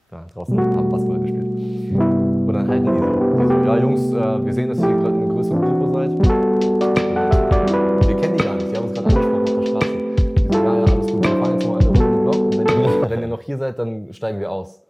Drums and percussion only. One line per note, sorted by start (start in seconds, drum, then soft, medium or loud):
6.23 kick medium
6.23 closed hi-hat medium
6.61 closed hi-hat medium
6.81 closed hi-hat medium
6.96 cross-stick loud
6.96 closed hi-hat medium
7.32 kick medium
7.32 closed hi-hat medium
7.51 kick medium
7.51 closed hi-hat soft
7.68 closed hi-hat medium
8.01 kick medium
8.01 closed hi-hat medium
8.23 closed hi-hat soft
8.38 cross-stick loud
8.38 closed hi-hat medium
8.60 closed hi-hat soft
8.75 closed hi-hat medium
8.95 closed hi-hat soft
9.09 kick medium
9.09 closed hi-hat medium
9.47 closed hi-hat medium
9.66 closed hi-hat medium
9.81 cross-stick loud
9.81 closed hi-hat medium
10.18 kick medium
10.18 closed hi-hat medium
10.37 kick medium
10.37 closed hi-hat soft
10.52 closed hi-hat medium
10.87 kick loud
10.87 cross-stick soft
10.87 closed hi-hat medium
11.08 closed hi-hat soft
11.23 cross-stick loud
11.23 closed hi-hat medium
11.45 closed hi-hat soft
11.61 closed hi-hat medium
11.80 kick loud
11.80 closed hi-hat soft
11.95 kick loud
11.95 closed hi-hat medium
12.33 closed hi-hat medium
12.52 closed hi-hat soft
12.68 cross-stick loud
12.68 closed hi-hat medium